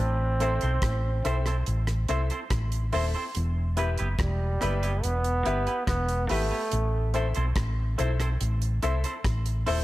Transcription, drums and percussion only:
0.40 closed hi-hat
0.61 closed hi-hat
0.82 kick, cross-stick, closed hi-hat
1.25 closed hi-hat
1.46 cross-stick, closed hi-hat
1.66 closed hi-hat
1.87 cross-stick, closed hi-hat
2.08 closed hi-hat
2.30 closed hi-hat
2.50 kick, cross-stick, closed hi-hat
2.72 closed hi-hat
2.93 open hi-hat
3.35 closed hi-hat
3.77 closed hi-hat
3.98 closed hi-hat
4.19 kick, cross-stick, closed hi-hat
4.61 cross-stick, closed hi-hat
4.83 closed hi-hat
5.04 closed hi-hat
5.24 closed hi-hat
5.46 closed hi-hat
5.67 closed hi-hat
5.87 kick, cross-stick, closed hi-hat
6.09 closed hi-hat
6.29 open hi-hat
6.71 closed hi-hat
7.14 closed hi-hat
7.35 closed hi-hat
7.56 kick, cross-stick, closed hi-hat
7.99 closed hi-hat
8.20 cross-stick, closed hi-hat
8.41 closed hi-hat
8.62 closed hi-hat
8.83 closed hi-hat
9.04 closed hi-hat
9.24 kick, cross-stick, closed hi-hat
9.46 closed hi-hat
9.67 open hi-hat

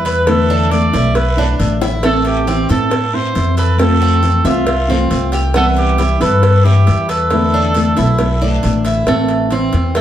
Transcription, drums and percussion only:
0.05 cowbell, short guiro
0.27 cowbell, long guiro
0.72 cowbell, short guiro
0.93 cowbell, short guiro
1.15 cowbell, long guiro
1.60 cowbell, short guiro
1.81 cowbell, high bongo, short guiro
2.03 cowbell, long guiro
2.25 cowbell
2.47 cowbell, short guiro
2.69 cowbell, short guiro
2.91 cowbell, long guiro
3.35 cowbell, short guiro
3.57 cowbell, short guiro
3.79 cowbell, long guiro
4.23 cowbell, short guiro
4.45 cowbell, short guiro
4.67 cowbell, long guiro
5.11 cowbell, short guiro
5.32 cowbell, short guiro
5.54 cowbell, long guiro
5.77 cowbell
5.98 cowbell, short guiro
6.21 cowbell, short guiro
6.43 cowbell, long guiro
6.87 cowbell, short guiro
7.09 cowbell, short guiro
7.31 cowbell, long guiro
7.74 cowbell, short guiro
7.97 cowbell, short guiro
8.19 cowbell, long guiro
8.63 cowbell, short guiro
8.85 cowbell, short guiro
9.07 cowbell
9.28 cowbell
9.51 cowbell
9.73 cowbell
9.95 cowbell

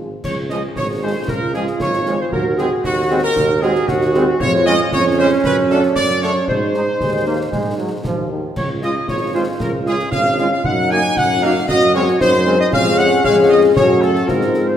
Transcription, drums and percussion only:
0.24 concert bass drum, crash
0.50 snare
0.76 concert bass drum, snare
1.28 concert bass drum, snare
1.54 snare
1.67 snare
1.80 concert bass drum, snare
1.93 snare
2.06 snare
2.32 concert bass drum
2.58 snare
2.84 concert bass drum, snare
3.36 concert bass drum, snare
3.63 snare
3.75 snare
3.88 concert bass drum, snare
4.01 snare
4.14 snare
4.40 concert bass drum, crash
4.66 snare
4.92 concert bass drum, snare
5.44 concert bass drum, snare
5.70 snare
5.83 snare
5.96 concert bass drum, snare
6.09 snare
6.22 snare
6.48 concert bass drum
6.74 snare
7.01 concert bass drum, snare
7.52 concert bass drum, snare
8.04 concert bass drum, snare
8.56 concert bass drum, crash
8.82 snare
9.08 concert bass drum, snare
9.60 concert bass drum, snare
9.86 snare
9.99 snare
10.12 concert bass drum, snare
10.25 snare
10.38 snare
10.64 concert bass drum
10.90 snare
11.16 concert bass drum, snare
11.68 concert bass drum, snare
11.94 snare
12.08 snare
12.21 concert bass drum, snare
12.34 snare
12.46 snare
12.73 concert bass drum, crash
12.99 snare
13.24 concert bass drum, snare
13.76 concert bass drum, snare
14.02 snare
14.16 snare
14.29 concert bass drum, snare
14.41 snare
14.54 snare

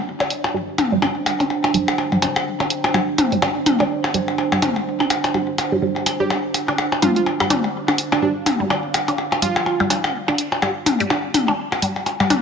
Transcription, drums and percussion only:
0.20 percussion blips
0.30 open hi-hat
0.44 percussion blips
0.78 open hi-hat, mid tom, percussion blips
1.02 percussion blips, claves
1.26 open hi-hat, percussion blips
1.40 open hi-hat, percussion blips
1.50 percussion blips
1.64 percussion blips
1.74 open hi-hat
1.88 percussion blips
1.98 percussion blips
2.12 percussion blips
2.22 open hi-hat, percussion blips
2.36 percussion blips, claves
2.60 percussion blips
2.70 open hi-hat
2.84 percussion blips
2.94 percussion blips
3.18 open hi-hat, mid tom, percussion blips
3.32 open hi-hat
3.42 percussion blips
3.66 open hi-hat, mid tom, percussion blips, claves
3.80 percussion blips
4.04 percussion blips
4.14 open hi-hat
4.28 percussion blips
4.38 percussion blips
4.52 percussion blips
4.62 open hi-hat, mid tom, percussion blips
4.76 percussion blips
5.00 claves, percussion blips
5.10 open hi-hat, percussion blips
5.24 open hi-hat, percussion blips
5.34 percussion blips
5.58 open hi-hat, percussion blips
5.96 percussion blips
6.06 open hi-hat, claves, percussion blips
6.30 percussion blips
6.54 open hi-hat, percussion blips
6.68 percussion blips
6.78 percussion blips
6.92 percussion blips
7.02 open hi-hat, mid tom, percussion blips
7.16 open hi-hat
7.26 percussion blips
7.40 percussion blips, claves
7.50 open hi-hat, mid tom, percussion blips
7.64 percussion blips
7.88 percussion blips
7.98 open hi-hat
8.12 percussion blips
8.46 open hi-hat, mid tom, percussion blips
8.70 percussion blips, claves
8.94 open hi-hat, percussion blips
9.08 open hi-hat, percussion blips
9.18 percussion blips
9.32 percussion blips
9.42 open hi-hat
9.56 percussion blips
9.66 percussion blips
9.80 percussion blips
9.90 open hi-hat, percussion blips
10.04 percussion blips, claves
10.28 percussion blips
10.38 open hi-hat
10.52 percussion blips
10.62 percussion blips
10.86 open hi-hat, mid tom, percussion blips
11.00 open hi-hat
11.10 percussion blips
11.34 open hi-hat, mid tom, percussion blips, claves
11.48 percussion blips
11.72 percussion blips
11.82 open hi-hat
11.96 percussion blips
12.06 open hi-hat, percussion blips
12.20 percussion blips
12.30 open hi-hat, mid tom, percussion blips

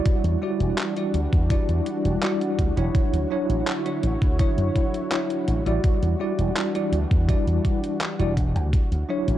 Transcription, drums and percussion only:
0.06 kick, closed hi-hat
0.24 closed hi-hat
0.60 closed hi-hat
0.78 clap, closed hi-hat
0.97 closed hi-hat
1.14 closed hi-hat
1.33 kick, closed hi-hat
1.50 kick, closed hi-hat
1.69 closed hi-hat
1.86 closed hi-hat
2.05 closed hi-hat
2.23 clap, closed hi-hat
2.41 closed hi-hat
2.59 kick, closed hi-hat
2.77 closed hi-hat
2.95 kick, closed hi-hat
3.14 closed hi-hat
3.50 closed hi-hat
3.67 clap, closed hi-hat
3.86 closed hi-hat
4.03 closed hi-hat
4.22 kick, closed hi-hat
4.39 kick, closed hi-hat
4.58 closed hi-hat
4.76 kick, closed hi-hat
4.94 closed hi-hat
5.12 clap, closed hi-hat
5.30 closed hi-hat
5.48 closed hi-hat
5.66 closed hi-hat
5.84 kick, closed hi-hat
6.03 closed hi-hat
6.39 closed hi-hat
6.56 clap, closed hi-hat
6.75 closed hi-hat
6.93 closed hi-hat
7.11 kick, closed hi-hat
7.29 kick, closed hi-hat
7.47 closed hi-hat
7.65 kick, closed hi-hat
7.84 closed hi-hat
8.01 clap, closed hi-hat
8.20 closed hi-hat
8.37 kick, closed hi-hat
8.56 closed hi-hat
8.73 kick, closed hi-hat
8.92 closed hi-hat
9.28 closed hi-hat

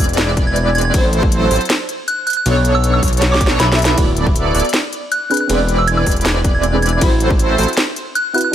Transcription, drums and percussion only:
0.04 closed hi-hat
0.09 closed hi-hat
0.13 closed hi-hat
0.18 snare, closed hi-hat, ride
0.37 kick, closed hi-hat
0.56 closed hi-hat
0.75 closed hi-hat
0.78 closed hi-hat
0.81 closed hi-hat
0.94 kick, closed hi-hat, ride
1.13 closed hi-hat
1.23 kick
1.32 closed hi-hat
1.51 open hi-hat
1.56 closed hi-hat
1.61 closed hi-hat
1.65 closed hi-hat
1.70 snare, closed hi-hat, ride
1.89 closed hi-hat
2.08 closed hi-hat
2.27 closed hi-hat
2.30 closed hi-hat
2.33 closed hi-hat
2.46 closed hi-hat, ride
2.65 closed hi-hat
2.84 closed hi-hat
2.94 high woodblock
3.03 kick, open hi-hat
3.08 closed hi-hat
3.13 closed hi-hat
3.17 closed hi-hat
3.22 snare, closed hi-hat, ride
3.34 snare
3.41 kick, closed hi-hat
3.47 snare
3.60 snare, closed hi-hat
3.72 snare
3.79 closed hi-hat
3.82 snare, closed hi-hat
3.85 closed hi-hat
3.98 kick, closed hi-hat, ride
4.17 closed hi-hat
4.27 kick
4.36 closed hi-hat
4.55 open hi-hat
4.60 closed hi-hat
4.65 closed hi-hat
4.69 closed hi-hat
4.74 snare, closed hi-hat, ride
4.93 closed hi-hat
5.12 closed hi-hat
5.31 closed hi-hat
5.34 closed hi-hat
5.37 closed hi-hat
5.50 closed hi-hat, ride
5.68 closed hi-hat
5.87 closed hi-hat
5.97 high woodblock
6.06 kick, open hi-hat
6.11 closed hi-hat
6.16 closed hi-hat
6.21 closed hi-hat
6.25 snare, closed hi-hat, ride
6.44 kick, closed hi-hat
6.63 closed hi-hat
6.82 closed hi-hat
6.86 closed hi-hat
6.89 closed hi-hat
7.01 kick, closed hi-hat, ride
7.20 closed hi-hat
7.30 kick
7.39 closed hi-hat
7.58 open hi-hat
7.63 closed hi-hat
7.68 closed hi-hat
7.73 closed hi-hat
7.77 snare, closed hi-hat, ride
7.96 closed hi-hat
8.15 closed hi-hat
8.34 closed hi-hat
8.38 closed hi-hat
8.41 closed hi-hat

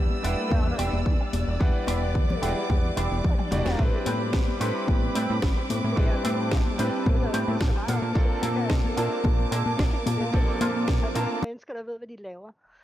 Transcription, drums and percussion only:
0.10 high conga
0.24 open hi-hat
0.51 kick, high conga
0.79 open hi-hat
0.93 high conga
1.06 kick
1.33 open hi-hat, high conga
1.61 kick
1.87 open hi-hat, high conga
2.15 kick
2.30 high conga, low conga
2.43 open hi-hat
2.70 kick, high conga
2.97 open hi-hat
3.12 high conga
3.24 kick, high tom
3.39 high tom
3.52 open hi-hat, mid tom, high conga
3.66 snare
3.79 kick
4.06 open hi-hat, high conga
4.33 kick, snare
4.48 high conga
4.61 open hi-hat
4.88 kick, high conga
5.15 open hi-hat
5.30 high conga
5.42 kick, snare
5.70 open hi-hat, high conga
5.97 kick
6.25 open hi-hat, high conga
6.51 kick, snare
6.66 high conga
6.79 open hi-hat
7.06 kick, high conga
7.34 open hi-hat
7.48 high conga
7.61 kick, snare
7.88 open hi-hat, high conga
8.15 kick
8.43 open hi-hat, high conga
8.70 kick, snare
8.85 high conga
8.97 open hi-hat
9.24 kick, high conga
9.52 open hi-hat
9.66 high conga
9.79 kick, snare
10.06 open hi-hat, high conga
10.34 kick
10.61 open hi-hat, high conga
10.88 kick, snare
11.02 high conga
11.15 open hi-hat

